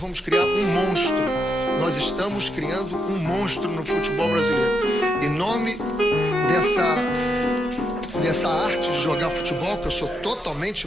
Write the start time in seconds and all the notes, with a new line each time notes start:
0.32 G#4
0.41 F2
0.62 G4
0.72 G#3 D#4 F4 G4
0.95 F4
1.04 G#3 D#4 F4 G4
1.27 C4
1.35 C2
1.67 G#3 D#4 F4 G4
2.00 G#3 D#4 F4 G4
2.31 C2
2.63 G#3 D#4 F4 G4
2.93 G#3 D#4 F4 G4
3.25 C2
3.56 G#3 D#4 F4 G4
3.88 G#3 D#4 F4 G4
4.19 G#2 G#3 B4
4.38 A#4
4.51 G#3 A#3 B3 F#4
4.82 G#3 A#3 B3 F#4 G#4
5.02 F#4
5.15 D#2
5.48 G#3 A#3 B3 F#4
5.80 G#3 A#3 B3 F#4
5.99 G#4
6.12 D#2 D#3
6.31 F#4
6.43 G#3 A#3 B3 F#4
6.64 G#4
6.76 G#3 A#3 B3 F#4
6.96 B3
7.08 D#2
7.43 G#3 A#3 B3 F#4
7.78 G#3 A#3 B3 F#4
8.14 F2 F3 G3 G#3 D#4
8.53 A#4
8.60 D5
8.68 F5
8.77 G#5
8.87 C6
8.98 D#6
9.10 G6
9.22 A#6